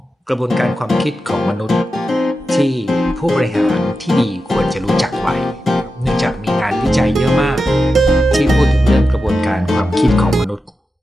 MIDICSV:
0, 0, Header, 1, 4, 480
1, 0, Start_track
1, 0, Key_signature, -4, "minor"
1, 0, Tempo, 399202
1, 587, Time_signature, 4, 2, 24, 8
1, 12557, End_track
2, 0, Start_track
2, 0, Title_t, "Steel-string acoustic guitar"
2, 0, Program_c, 0, 25
2, 8601, Note_on_c, 0, 68, 64
2, 9076, Note_off_c, 0, 68, 0
2, 9109, Note_on_c, 0, 70, 72
2, 9525, Note_off_c, 0, 70, 0
2, 9561, Note_on_c, 0, 72, 77
2, 9990, Note_off_c, 0, 72, 0
2, 10025, Note_on_c, 0, 75, 80
2, 10085, Note_off_c, 0, 75, 0
2, 10212, Note_on_c, 0, 75, 78
2, 11891, Note_off_c, 0, 75, 0
2, 12416, Note_on_c, 0, 68, 79
2, 12557, Note_off_c, 0, 68, 0
2, 12557, End_track
3, 0, Start_track
3, 0, Title_t, "Steel-string acoustic guitar"
3, 0, Program_c, 1, 25
3, 601, Note_on_c, 1, 58, 46
3, 603, Note_on_c, 1, 43, 44
3, 603, Note_on_c, 1, 53, 51
3, 607, Note_on_c, 1, 49, 52
3, 609, Note_on_c, 1, 65, 48
3, 610, Note_on_c, 1, 67, 57
3, 848, Note_off_c, 1, 58, 0
3, 849, Note_off_c, 1, 43, 0
3, 849, Note_off_c, 1, 53, 0
3, 851, Note_off_c, 1, 49, 0
3, 852, Note_off_c, 1, 65, 0
3, 853, Note_off_c, 1, 67, 0
3, 1073, Note_on_c, 1, 53, 63
3, 1075, Note_on_c, 1, 43, 60
3, 1078, Note_on_c, 1, 49, 71
3, 1079, Note_on_c, 1, 65, 71
3, 1083, Note_on_c, 1, 58, 72
3, 1085, Note_on_c, 1, 67, 71
3, 1204, Note_off_c, 1, 53, 0
3, 1205, Note_off_c, 1, 43, 0
3, 1207, Note_off_c, 1, 49, 0
3, 1207, Note_off_c, 1, 65, 0
3, 1209, Note_off_c, 1, 58, 0
3, 1210, Note_off_c, 1, 67, 0
3, 1541, Note_on_c, 1, 43, 45
3, 1545, Note_on_c, 1, 49, 44
3, 1546, Note_on_c, 1, 53, 62
3, 1548, Note_on_c, 1, 58, 57
3, 1551, Note_on_c, 1, 67, 55
3, 1552, Note_on_c, 1, 65, 58
3, 1797, Note_off_c, 1, 43, 0
3, 1800, Note_off_c, 1, 49, 0
3, 1800, Note_off_c, 1, 53, 0
3, 1801, Note_off_c, 1, 58, 0
3, 1803, Note_off_c, 1, 65, 0
3, 1803, Note_off_c, 1, 67, 0
3, 2030, Note_on_c, 1, 49, 69
3, 2032, Note_on_c, 1, 43, 65
3, 2032, Note_on_c, 1, 53, 75
3, 2039, Note_on_c, 1, 67, 71
3, 2042, Note_on_c, 1, 58, 67
3, 2043, Note_on_c, 1, 65, 70
3, 2163, Note_off_c, 1, 43, 0
3, 2163, Note_off_c, 1, 49, 0
3, 2163, Note_off_c, 1, 53, 0
3, 2167, Note_off_c, 1, 67, 0
3, 2168, Note_off_c, 1, 58, 0
3, 2169, Note_off_c, 1, 65, 0
3, 2320, Note_on_c, 1, 67, 49
3, 2326, Note_on_c, 1, 65, 42
3, 2343, Note_on_c, 1, 58, 43
3, 2345, Note_on_c, 1, 53, 36
3, 2485, Note_off_c, 1, 53, 0
3, 2497, Note_off_c, 1, 67, 0
3, 2499, Note_off_c, 1, 65, 0
3, 2500, Note_on_c, 1, 53, 42
3, 2504, Note_off_c, 1, 58, 0
3, 2507, Note_on_c, 1, 63, 52
3, 2509, Note_on_c, 1, 60, 51
3, 2511, Note_on_c, 1, 68, 59
3, 2756, Note_off_c, 1, 53, 0
3, 2760, Note_off_c, 1, 63, 0
3, 2761, Note_off_c, 1, 60, 0
3, 2762, Note_off_c, 1, 68, 0
3, 2988, Note_on_c, 1, 63, 69
3, 2989, Note_on_c, 1, 60, 73
3, 2993, Note_on_c, 1, 53, 64
3, 3004, Note_on_c, 1, 68, 78
3, 3121, Note_off_c, 1, 60, 0
3, 3121, Note_off_c, 1, 63, 0
3, 3123, Note_off_c, 1, 53, 0
3, 3129, Note_off_c, 1, 68, 0
3, 3459, Note_on_c, 1, 53, 58
3, 3464, Note_on_c, 1, 60, 51
3, 3473, Note_on_c, 1, 63, 57
3, 3473, Note_on_c, 1, 68, 60
3, 3716, Note_off_c, 1, 53, 0
3, 3718, Note_off_c, 1, 60, 0
3, 3723, Note_off_c, 1, 63, 0
3, 3723, Note_off_c, 1, 68, 0
3, 3949, Note_on_c, 1, 53, 68
3, 3950, Note_on_c, 1, 60, 65
3, 3951, Note_on_c, 1, 63, 78
3, 3952, Note_on_c, 1, 68, 79
3, 4081, Note_off_c, 1, 53, 0
3, 4082, Note_off_c, 1, 60, 0
3, 4082, Note_off_c, 1, 63, 0
3, 4083, Note_off_c, 1, 68, 0
3, 4255, Note_on_c, 1, 68, 49
3, 4267, Note_on_c, 1, 63, 47
3, 4274, Note_on_c, 1, 60, 40
3, 4424, Note_off_c, 1, 68, 0
3, 4429, Note_off_c, 1, 63, 0
3, 4431, Note_on_c, 1, 49, 54
3, 4432, Note_on_c, 1, 43, 47
3, 4433, Note_off_c, 1, 60, 0
3, 4437, Note_on_c, 1, 53, 48
3, 4439, Note_on_c, 1, 58, 51
3, 4444, Note_on_c, 1, 65, 53
3, 4448, Note_on_c, 1, 67, 53
3, 4682, Note_off_c, 1, 43, 0
3, 4682, Note_off_c, 1, 49, 0
3, 4684, Note_off_c, 1, 53, 0
3, 4686, Note_off_c, 1, 58, 0
3, 4688, Note_off_c, 1, 65, 0
3, 4690, Note_off_c, 1, 67, 0
3, 4916, Note_on_c, 1, 43, 63
3, 4922, Note_on_c, 1, 53, 67
3, 4923, Note_on_c, 1, 49, 72
3, 4923, Note_on_c, 1, 65, 73
3, 4926, Note_on_c, 1, 58, 77
3, 4929, Note_on_c, 1, 67, 73
3, 5044, Note_off_c, 1, 43, 0
3, 5047, Note_off_c, 1, 53, 0
3, 5048, Note_off_c, 1, 49, 0
3, 5048, Note_off_c, 1, 65, 0
3, 5049, Note_off_c, 1, 58, 0
3, 5051, Note_off_c, 1, 67, 0
3, 5405, Note_on_c, 1, 49, 53
3, 5407, Note_on_c, 1, 43, 54
3, 5408, Note_on_c, 1, 65, 52
3, 5410, Note_on_c, 1, 53, 52
3, 5410, Note_on_c, 1, 58, 60
3, 5419, Note_on_c, 1, 67, 61
3, 5649, Note_off_c, 1, 43, 0
3, 5649, Note_off_c, 1, 49, 0
3, 5650, Note_off_c, 1, 65, 0
3, 5651, Note_off_c, 1, 53, 0
3, 5651, Note_off_c, 1, 58, 0
3, 5655, Note_off_c, 1, 67, 0
3, 5864, Note_on_c, 1, 49, 72
3, 5870, Note_on_c, 1, 53, 70
3, 5872, Note_on_c, 1, 43, 69
3, 5877, Note_on_c, 1, 67, 74
3, 5878, Note_on_c, 1, 58, 65
3, 5881, Note_on_c, 1, 65, 72
3, 5998, Note_off_c, 1, 49, 0
3, 6001, Note_off_c, 1, 53, 0
3, 6002, Note_off_c, 1, 43, 0
3, 6005, Note_off_c, 1, 67, 0
3, 6006, Note_off_c, 1, 58, 0
3, 6007, Note_off_c, 1, 65, 0
3, 6161, Note_on_c, 1, 67, 42
3, 6174, Note_on_c, 1, 65, 48
3, 6181, Note_on_c, 1, 58, 43
3, 6189, Note_on_c, 1, 53, 34
3, 6325, Note_off_c, 1, 58, 0
3, 6329, Note_off_c, 1, 65, 0
3, 6330, Note_off_c, 1, 53, 0
3, 6334, Note_off_c, 1, 67, 0
3, 6338, Note_on_c, 1, 48, 47
3, 6340, Note_on_c, 1, 58, 44
3, 6343, Note_on_c, 1, 65, 51
3, 6344, Note_on_c, 1, 53, 50
3, 6348, Note_on_c, 1, 67, 53
3, 6595, Note_off_c, 1, 48, 0
3, 6596, Note_off_c, 1, 58, 0
3, 6598, Note_off_c, 1, 53, 0
3, 6598, Note_off_c, 1, 65, 0
3, 6600, Note_off_c, 1, 67, 0
3, 6805, Note_on_c, 1, 48, 71
3, 6808, Note_on_c, 1, 53, 67
3, 6817, Note_on_c, 1, 58, 67
3, 6817, Note_on_c, 1, 65, 73
3, 6821, Note_on_c, 1, 67, 72
3, 6949, Note_off_c, 1, 48, 0
3, 6951, Note_off_c, 1, 53, 0
3, 6955, Note_off_c, 1, 58, 0
3, 6955, Note_off_c, 1, 65, 0
3, 6957, Note_off_c, 1, 67, 0
3, 7297, Note_on_c, 1, 53, 53
3, 7298, Note_on_c, 1, 48, 55
3, 7299, Note_on_c, 1, 65, 55
3, 7303, Note_on_c, 1, 58, 51
3, 7305, Note_on_c, 1, 67, 64
3, 7555, Note_off_c, 1, 48, 0
3, 7555, Note_off_c, 1, 53, 0
3, 7556, Note_off_c, 1, 65, 0
3, 7558, Note_off_c, 1, 58, 0
3, 7559, Note_off_c, 1, 67, 0
3, 7778, Note_on_c, 1, 48, 71
3, 7779, Note_on_c, 1, 58, 66
3, 7779, Note_on_c, 1, 65, 71
3, 7783, Note_on_c, 1, 53, 71
3, 7787, Note_on_c, 1, 67, 68
3, 7916, Note_off_c, 1, 48, 0
3, 7916, Note_off_c, 1, 58, 0
3, 7916, Note_off_c, 1, 65, 0
3, 7918, Note_off_c, 1, 53, 0
3, 7920, Note_off_c, 1, 67, 0
3, 8068, Note_on_c, 1, 67, 49
3, 8080, Note_on_c, 1, 65, 39
3, 8093, Note_on_c, 1, 58, 35
3, 8235, Note_off_c, 1, 58, 0
3, 8236, Note_on_c, 1, 53, 47
3, 8240, Note_on_c, 1, 60, 53
3, 8242, Note_off_c, 1, 65, 0
3, 8247, Note_on_c, 1, 63, 47
3, 8249, Note_off_c, 1, 67, 0
3, 8254, Note_on_c, 1, 68, 58
3, 8505, Note_off_c, 1, 53, 0
3, 8506, Note_off_c, 1, 60, 0
3, 8510, Note_off_c, 1, 63, 0
3, 8513, Note_off_c, 1, 68, 0
3, 8741, Note_on_c, 1, 53, 61
3, 8744, Note_on_c, 1, 60, 74
3, 8746, Note_on_c, 1, 63, 81
3, 8756, Note_on_c, 1, 68, 78
3, 8878, Note_off_c, 1, 53, 0
3, 8879, Note_off_c, 1, 60, 0
3, 8880, Note_off_c, 1, 63, 0
3, 8885, Note_off_c, 1, 68, 0
3, 9216, Note_on_c, 1, 53, 50
3, 9216, Note_on_c, 1, 60, 55
3, 9221, Note_on_c, 1, 63, 59
3, 9227, Note_on_c, 1, 68, 65
3, 9475, Note_off_c, 1, 53, 0
3, 9475, Note_off_c, 1, 60, 0
3, 9478, Note_off_c, 1, 63, 0
3, 9481, Note_off_c, 1, 68, 0
3, 9703, Note_on_c, 1, 53, 64
3, 9705, Note_on_c, 1, 60, 69
3, 9708, Note_on_c, 1, 63, 73
3, 9719, Note_on_c, 1, 68, 82
3, 9839, Note_off_c, 1, 53, 0
3, 9840, Note_off_c, 1, 60, 0
3, 9842, Note_off_c, 1, 63, 0
3, 9847, Note_off_c, 1, 68, 0
3, 9993, Note_on_c, 1, 68, 52
3, 10003, Note_on_c, 1, 63, 45
3, 10010, Note_on_c, 1, 60, 37
3, 10174, Note_off_c, 1, 68, 0
3, 10179, Note_off_c, 1, 63, 0
3, 10182, Note_off_c, 1, 60, 0
3, 10185, Note_on_c, 1, 48, 49
3, 10189, Note_on_c, 1, 55, 53
3, 10191, Note_on_c, 1, 63, 51
3, 10192, Note_on_c, 1, 58, 53
3, 10205, Note_on_c, 1, 67, 64
3, 10440, Note_off_c, 1, 48, 0
3, 10442, Note_off_c, 1, 55, 0
3, 10444, Note_off_c, 1, 58, 0
3, 10444, Note_off_c, 1, 63, 0
3, 10450, Note_off_c, 1, 67, 0
3, 10656, Note_on_c, 1, 48, 76
3, 10660, Note_on_c, 1, 55, 76
3, 10664, Note_on_c, 1, 58, 79
3, 10664, Note_on_c, 1, 63, 74
3, 10667, Note_on_c, 1, 67, 79
3, 10797, Note_off_c, 1, 48, 0
3, 10798, Note_off_c, 1, 55, 0
3, 10800, Note_off_c, 1, 58, 0
3, 10800, Note_off_c, 1, 63, 0
3, 10802, Note_off_c, 1, 67, 0
3, 11164, Note_on_c, 1, 53, 51
3, 11171, Note_on_c, 1, 57, 58
3, 11174, Note_on_c, 1, 63, 66
3, 11179, Note_on_c, 1, 69, 66
3, 11411, Note_off_c, 1, 53, 0
3, 11414, Note_off_c, 1, 57, 0
3, 11416, Note_off_c, 1, 63, 0
3, 11418, Note_off_c, 1, 69, 0
3, 11638, Note_on_c, 1, 53, 66
3, 11644, Note_on_c, 1, 63, 81
3, 11647, Note_on_c, 1, 69, 88
3, 11648, Note_on_c, 1, 57, 80
3, 11768, Note_off_c, 1, 53, 0
3, 11771, Note_off_c, 1, 63, 0
3, 11772, Note_off_c, 1, 69, 0
3, 11773, Note_off_c, 1, 57, 0
3, 11933, Note_on_c, 1, 69, 52
3, 11950, Note_on_c, 1, 63, 42
3, 11960, Note_on_c, 1, 57, 40
3, 12106, Note_off_c, 1, 69, 0
3, 12114, Note_off_c, 1, 63, 0
3, 12115, Note_off_c, 1, 57, 0
3, 12115, Note_on_c, 1, 53, 53
3, 12120, Note_on_c, 1, 61, 55
3, 12120, Note_on_c, 1, 65, 54
3, 12122, Note_on_c, 1, 56, 53
3, 12123, Note_on_c, 1, 70, 55
3, 12367, Note_off_c, 1, 53, 0
3, 12369, Note_off_c, 1, 61, 0
3, 12370, Note_off_c, 1, 65, 0
3, 12371, Note_off_c, 1, 56, 0
3, 12371, Note_off_c, 1, 70, 0
3, 12557, End_track
4, 0, Start_track
4, 0, Title_t, "Upright bass"
4, 0, Program_c, 2, 32
4, 8246, Note_on_c, 2, 29, 80
4, 9022, Note_off_c, 2, 29, 0
4, 9208, Note_on_c, 2, 36, 71
4, 9984, Note_off_c, 2, 36, 0
4, 10179, Note_on_c, 2, 36, 84
4, 10951, Note_off_c, 2, 36, 0
4, 11137, Note_on_c, 2, 41, 70
4, 11911, Note_off_c, 2, 41, 0
4, 12097, Note_on_c, 2, 34, 82
4, 12557, Note_off_c, 2, 34, 0
4, 12557, End_track
0, 0, End_of_file